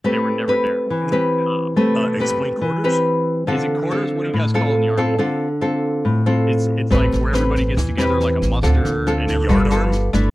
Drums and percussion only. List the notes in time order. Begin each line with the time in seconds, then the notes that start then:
6.91 kick, snare
7.13 snare
7.34 cross-stick, snare
7.56 kick, snare
7.77 kick, cross-stick, snare
7.99 snare
8.20 snare
8.42 kick, snare
8.63 kick, cross-stick, snare
8.85 snare
9.07 snare
9.28 kick, snare
9.49 kick, cross-stick, snare
9.71 snare
9.92 snare
10.13 kick, cross-stick, snare